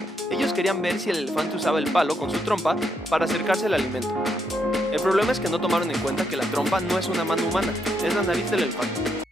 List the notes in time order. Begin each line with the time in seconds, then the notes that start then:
Already playing: G#3 C4 F4, riser
0.07 snare
0.18 G#4, open hi-hat, shaker
0.31 F2 G#3 C4 F4
0.42 F4, snare, shaker
0.55 F1, closed hi-hat, open hi-hat
0.66 open hi-hat, shaker
0.79 G#3 C4 F4
0.90 snare, shaker
1.03 F2
1.14 open hi-hat, shaker
1.27 D#4, snare, open hi-hat
1.38 F1, snare, shaker
1.51 snare
1.62 F1 G#3 C4 F4, open hi-hat, shaker
1.86 F1, snare, shaker
1.99 closed hi-hat
2.10 G#1, open hi-hat
2.23 G#3 C4 F4
2.34 snare, shaker
2.47 open hi-hat
2.58 F1, open hi-hat, shaker
2.71 G#3 C4 F4
2.82 F1, snare, shaker
2.95 G#1
3.06 F1, open hi-hat, shaker
3.19 G#3 C4 F4
3.30 G#3 C4 F4, snare, shaker
3.43 G#4, snare
3.54 F1 G#4, open hi-hat, shaker
3.78 snare, shaker
3.91 snare
4.02 G#4, open hi-hat, shaker
4.15 F2 G#3 C4 F4
4.26 snare, shaker
4.39 F1, closed hi-hat, open hi-hat
4.50 C5, open hi-hat, shaker
4.63 G#3 C4 F4
4.74 snare, shaker
4.87 G#1
4.98 G#3 C4 F4, open hi-hat, shaker
5.11 F1, snare, open hi-hat
5.22 snare, shaker
5.35 F1, snare
5.46 open hi-hat, shaker
5.59 G#3 C4 F4
5.70 F1 D#4, snare, shaker
5.83 closed hi-hat, shaker
5.94 G#1, snare, open hi-hat
6.07 G#3 C4 F4, closed hi-hat, shaker
6.18 snare, shaker
6.31 open hi-hat, shaker
6.42 F1, snare, open hi-hat, shaker
6.55 G#3 C4 F4, closed hi-hat, shaker
6.66 F1, snare, shaker
6.79 G#1, closed hi-hat, shaker
6.90 F1, snare, open hi-hat, shaker
7.03 G#3 C4 F4, closed hi-hat, shaker
7.14 snare, shaker
7.27 G#4, snare, shaker
7.38 F1 G#4, snare, open hi-hat, shaker
7.51 G#3 C4 F4, closed hi-hat, shaker
7.62 snare, shaker
7.75 snare, closed hi-hat, shaker
7.86 G#4, snare, open hi-hat, shaker
7.99 F2 G#3 C4 F4, closed hi-hat, shaker
8.10 F4, snare, shaker
8.23 F1, closed hi-hat, open hi-hat, shaker
8.34 snare, open hi-hat, shaker
8.47 G#3 C4 F4, closed hi-hat, shaker
8.58 snare, shaker
8.71 F2, closed hi-hat, shaker
8.82 snare, open hi-hat, shaker
8.95 G#3 C4 D#4 F4, snare, open hi-hat, shaker
9.06 snare, shaker
9.19 snare, shaker